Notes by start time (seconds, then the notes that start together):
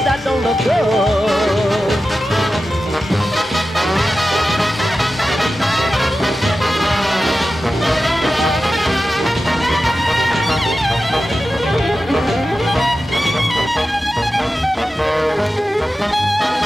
0.09 G1 G2 D3 D5, kick, ride
0.28 A4
0.42 G2 D3 D4 F4 A4 B4 G5, snare, ride
0.58 B1 G2 E3 D5, snare, ride
0.76 A4
0.91 G2 D3 D4 F4 A4 B4 G5, snare, ride
1.06 D2 G2 D3 D5, kick, snare, ride
1.24 A4
1.39 G2 D3 D4 F4 G4 A4 B4, snare, ride
1.56 B1 G2 E3, snare
1.72 snare
1.87 B1 G2 D3 D4 F4 A4 B4, snare
2.03 C2 C3 G3 C5, kick, ride
2.21 D5
2.36 C3 G3 D4 E4 G4 A#4, snare, ride
2.52 E2 C3 A3, snare, ride
2.70 C5
2.85 C3 G3 D4 E4 G4 A#4 D5, snare, ride
3.01 G2 C3 G3, kick, ride
3.20 C5
3.34 C3 G3 D4 E4 G4 A#4, snare, ride
3.50 E2 C3 A3 C5, snare, ride
3.68 A4
3.82 E2 C3 G3 D4 E4 G4 A#4 C5, snare, ride
3.98 F1 F2 C3 A4, kick, ride
4.15 F4
4.31 F2 C3 C4 D#4 G4 A4, snare, ride
4.47 A1 F2 D3, snare, ride
4.78 F2 C3 C4 D#4 G4 A4, snare, ride
4.95 C2 F2 C3, kick, ride
5.28 F2 C3 C4 D#4 G4 A4, snare, ride
5.44 A1 F2 D3, snare, ride
5.77 D2 F2 C3 C4 D#4 G4 A4, snare, ride
5.93 C2 C3 G3 C5, kick, ride
6.11 D5
6.26 C3 G3 D4 E4 G4 A#4, snare, ride
6.42 E2 C3 A3, snare, ride
6.60 C5
6.74 C3 G3 D4 E4 G4 A#4 D5, snare, ride
6.91 G2 C3 G3, kick, ride
7.09 E5
7.23 C3 G3 D4 E4 G4 A#4, snare, ride
7.39 E2 C3 A3, snare, ride
7.71 A#1 C3 G3 D4 E4 G4 A#4, snare, ride
7.88 C2 C3 G3, kick, ride
8.20 C3 G3 D4 E4 G4 A#4, snare, ride
8.37 E2 C3 A3 G5, snare, ride
8.55 C5
8.69 C3 G3 D4 E4 G4 A#4, snare, ride
8.85 G2 C3 G3 G4, kick, ride
9.04 A#4
9.18 C3 G3 D4 E4 G4 A#4, snare, ride
9.34 E2 C3 A3, snare, ride
9.66 E2 C3 G3 D4 E4 G4 A#4, snare, ride
9.82 F1 F2 C3 C5, kick, ride
10.14 F2 C3 C4 D#4 G4 A4, snare, ride
10.32 A1 F2 D3 G4, snare, ride
10.64 F2 C3 C4 D#4 F4 G4 A4, snare, ride
10.79 C2 F2 C3 F4, kick, ride
11.12 F2 C3 C4 D#4 G4 A4, snare, ride
11.29 A1 F2 D3, snare, ride
11.61 D#2 F2 C3 C4 D#4 G4 A4 D5, snare, ride
11.77 F1 F2 C3 F5, kick, ride
11.94 D5
12.10 F2 C3 C4 D#4 G4 A4 D5, snare, ride
12.26 A1 F2 D3 F5, snare, ride
12.44 D5
12.59 F2 C3 C4 D#4 G4 A4 D5, snare, ride
12.75 C2 F2 C3 F5, kick, ride
12.93 D5
13.08 F2 C3 C4 D#4 G4 A4 C5, snare, ride
13.24 A1 F2 D3, snare, ride
13.57 A#1 F2 C3 C4 D#4 G4 A4, snare, ride